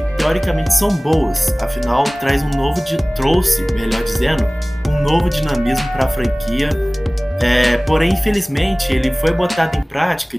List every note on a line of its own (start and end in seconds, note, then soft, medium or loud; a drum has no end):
0.00 0.41 G1 loud
0.00 2.95 D3 medium
0.00 1.11 A#3 medium
0.00 1.11 G4 medium
0.08 0.18 C5 medium
0.20 0.53 D5 medium
0.20 snare loud
0.20 clap medium
0.20 closed hi-hat medium
0.43 0.66 G1 loud
0.43 kick medium
0.43 closed hi-hat medium
0.55 0.65 F5 medium
0.66 0.89 G1 loud
0.66 0.86 G5 medium
0.66 kick loud
0.66 closed hi-hat medium
0.90 open hi-hat medium
1.13 1.46 F1 loud
1.13 2.97 A3 medium
1.13 2.97 F4 medium
1.13 1.32 F5 medium
1.13 kick loud
1.13 closed hi-hat medium
1.36 1.55 C5 medium
1.36 closed hi-hat medium
1.48 1.84 F1 loud
1.48 kick loud
1.59 1.92 D5 medium
1.59 closed hi-hat medium
1.83 1.94 A1 loud
1.83 closed hi-hat medium
1.94 2.27 F5 medium
2.06 snare loud
2.06 clap loud
2.06 closed hi-hat medium
2.29 2.66 F1 loud
2.29 2.48 G5 medium
2.29 kick medium
2.29 closed hi-hat medium
2.52 2.71 F5 medium
2.52 closed hi-hat medium
2.64 2.75 C2 loud
2.76 2.95 D5 medium
2.76 open hi-hat medium
2.99 3.32 D#1 loud
2.99 4.83 D#3 medium
2.99 4.83 G3 medium
2.99 4.83 F4 medium
2.99 3.18 D#5 medium
2.99 kick loud
2.99 closed hi-hat medium
3.22 3.41 G4 medium
3.22 closed hi-hat medium
3.34 3.59 D#1 loud
3.34 kick medium
3.45 3.78 A#4 medium
3.45 closed hi-hat medium
3.57 3.68 G1 loud
3.69 4.13 D#1 loud
3.69 kick loud
3.69 closed hi-hat medium
3.80 3.89 A4 medium
3.92 4.25 A#4 medium
3.92 snare loud
3.92 clap medium
3.92 closed hi-hat medium
4.15 4.38 D#1 loud
4.15 kick medium
4.15 closed hi-hat medium
4.28 4.37 D5 medium
4.38 4.83 A#1 loud
4.38 4.58 D#5 medium
4.38 kick loud
4.38 closed hi-hat medium
4.62 open hi-hat medium
4.85 5.10 D1 loud
4.85 9.83 D3 medium
4.85 6.69 A3 medium
4.85 6.69 F#4 medium
4.85 5.04 D5 loud
4.85 kick loud
4.85 closed hi-hat medium
5.08 5.19 A1 loud
5.08 5.28 C5 medium
5.08 closed hi-hat medium
5.20 5.98 D1 loud
5.20 kick loud
5.32 5.65 D5 medium
5.32 closed hi-hat medium
5.37 closed hi-hat medium
5.43 closed hi-hat medium
5.49 closed hi-hat medium
5.55 closed hi-hat medium
5.66 5.99 F#5 medium
5.78 snare loud
5.78 clap medium
5.78 closed hi-hat medium
6.01 6.24 D1 loud
6.01 6.67 D5 medium
6.01 kick medium
6.01 closed hi-hat medium
6.25 6.69 D1 loud
6.25 kick loud
6.25 closed hi-hat medium
6.48 closed hi-hat medium
6.59 closed hi-hat medium
6.71 7.05 G1 loud
6.71 8.40 A#3 medium
6.71 8.40 G4 medium
6.71 6.90 G4 medium
6.71 kick loud
6.71 closed hi-hat medium
6.94 7.13 A#4 medium
6.94 closed hi-hat medium
7.06 7.31 G1 loud
7.06 kick medium
7.18 7.51 D5 medium
7.18 closed hi-hat medium
7.29 7.40 G2 medium
7.41 7.86 G1 loud
7.41 kick loud
7.41 closed hi-hat medium
7.53 7.62 C5 medium
7.64 7.97 D5 medium
7.64 snare loud
7.64 clap medium
7.64 closed hi-hat medium
7.87 8.10 G1 loud
7.87 kick medium
7.87 closed hi-hat medium
7.99 8.09 F5 medium
8.11 8.33 G1 loud
8.11 8.30 G5 medium
8.11 kick loud
8.11 closed hi-hat medium
8.34 open hi-hat medium
8.57 8.91 F1 loud
8.57 9.83 A3 medium
8.57 9.83 F4 medium
8.57 8.76 F5 medium
8.57 kick loud
8.57 closed hi-hat medium
8.80 8.99 C5 medium
8.80 closed hi-hat medium
8.92 9.28 F1 loud
8.92 kick loud
9.03 9.36 D5 medium
9.03 closed hi-hat medium
9.27 9.38 A1 loud
9.27 closed hi-hat medium
9.38 9.71 F5 medium
9.50 snare loud
9.50 clap medium
9.50 closed hi-hat medium
9.73 9.83 F1 loud
9.73 9.83 G5 medium
9.73 kick medium
9.73 closed hi-hat medium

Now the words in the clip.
teoricamente são boas, afinal traz um novo trouxe, melhor dizendo, um novo dinamismo para a franquia. É, porém, infelizmente, ele foi botado em prática